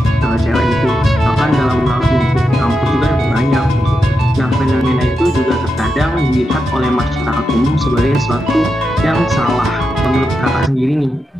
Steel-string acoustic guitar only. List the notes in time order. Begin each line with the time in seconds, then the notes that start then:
0.05 A2 C#4 E4, muted steel-string acoustic guitar stroke
0.22 A4
0.38 E3 E4
0.55 C#4
0.71 A2 A4
0.88 C#4
1.05 A2
1.22 E4
1.38 E3 E4
1.56 C#4
1.73 A2 E4
1.89 C#4
2.05 E3
2.22 B3
2.38 B3 E4
2.55 E4
2.70 F#4, muted steel-string acoustic guitar stroke
2.89 E4
3.05 E3
3.23 F#4
3.37 B3 F#4
3.54 E4
3.71 B2 F#4
3.89 E4
4.02 E3
4.21 muted steel-string acoustic guitar stroke
4.36 A3 A4
4.52 C#4
4.69 E3 A4
4.85 C#4
5.01 muted steel-string acoustic guitar stroke
5.16 F#4
5.25 A4
5.34 A3 A4
5.53 C#4
5.68 E3 F#4
5.77 A4
5.87 muted steel-string acoustic guitar stroke
6.01 D3
6.19 F#4
6.35 F#3 D4
6.52 C#4
6.69 A2 F#4
6.86 C#4
7.01 D3
7.20 F#4
7.36 F#3 D4
7.53 C#4
7.69 A2
7.84 C#4
8.01 A2
8.17 A4
8.33 E3 E4
8.50 C#4
8.66 A4, muted steel-string acoustic guitar stroke
8.83 C#4
8.97 A2
9.15 A4
9.31 E3 E4
9.47 C#4
9.64 A2 E4
9.81 C#4
10.14 F#4
10.30 B3 F#4
10.46 E4